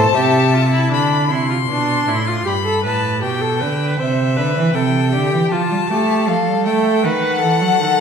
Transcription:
Already playing: viola A4, violin C5 A5
0.14 cello C3, viola G4, violin E5
0.54 viola F4
0.73 viola E4
0.91 cello D3, viola D4, violin B5
1.29 cello C3, viola E4, violin C6
1.50 viola F4
1.68 cello B2, viola D4
2.07 cello A2, viola E4
2.27 viola F4
2.45 cello G2, viola G4, violin B5
2.64 viola A4
2.84 cello A2, viola B4, violin A5
3.22 cello B2, viola G4, violin G5
3.41 viola A4
3.60 cello D3, viola B4
3.98 cello C3, viola C5, violin E5
4.37 cello D3, viola B4
4.56 cello E3
4.74 cello C3, viola A4, violin G5
5.13 cello D3, viola G4
5.32 cello E3
5.51 cello F3, viola F4, violin A5
5.70 cello G3
5.90 cello A3, viola G4
6.28 cello F3, viola A4, violin F5
6.48 cello G3
6.66 cello A3, violin G5
7.04 cello D#3, viola B4, violin F#5
7.42 cello E3, viola A4
7.61 cello F#3
7.79 cello D#3

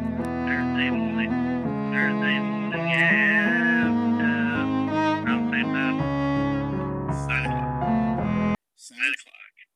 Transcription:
Already playing: grand piano E2 B2, cello A3
0.19 grand piano E3, cello B3
0.55 grand piano B2
0.92 grand piano E3, cello A3
1.29 grand piano B2, cello B3
1.65 grand piano C#3, cello G#3
2.02 grand piano E3
2.74 cello E3, grand piano E3
3.10 cello G#3
3.45 grand piano E3, cello A#3
3.82 grand piano G#2
4.19 grand piano D#3
4.55 grand piano G#2, cello C4
4.90 grand piano D#3, cello D#4
5.27 grand piano G#2, cello A#3
5.63 grand piano D#3, cello C4
5.99 grand piano C#2, cello C#4
6.36 grand piano G#2
6.72 grand piano F#3
7.08 grand piano C#2
7.45 grand piano B2 G#5
7.81 grand piano F3 F5, cello A3
8.18 grand piano E1 E2, cello G#3
8.36 grand piano B2

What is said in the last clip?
Thursday morning. Thursday morning at uh, around the same time. Nine Sounds, o'clock. Nine o'clock.